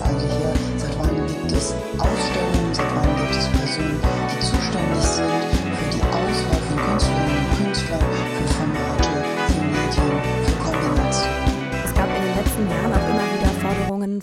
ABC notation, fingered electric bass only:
X:1
M:4/4
L:1/16
Q:1/4=121
K:Bdor
V:1 name="Fingered electric bass" clef=bass
B,,,3 A,,, B,,,2 A,,,2 E,, D,, z E,, A,,, B,,, z C,, | B,,,2 B,,,2 A,,,2 B,,,2 =C,,2 C,,2 =C, z C,, ^A,,, | B,,,2 z B,,, A,,,2 D,,2 E,,2 z2 F,,2 ^A,,,2 | B,,,2 B,,,2 A,,,2 B,,,2 =C,,2 C,,2 =C, z C,, ^A,,, |
B,,,2 z B,,, A,,,2 D,,2 E,,2 z2 F,,2 ^A,,,2 | B,,,2 B,,,2 A,,,2 B,,,2 =C,,2 C,,2 =C, z C,, ^A,,, | B,,,2 z B,,, A,,,2 D,,2 E,,2 z2 F,,2 ^A,,,2 |]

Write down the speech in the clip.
eigentlich her? Seit wann gibt es Ausstellungen? Seit wann gibt es Personen, die zuständig sind für die Auswahl von Künstlerinnen und Künstlern, für Formate, für Medien, für Kombinationen? Es gab in den letzten Jahren auch immer wieder Forderungen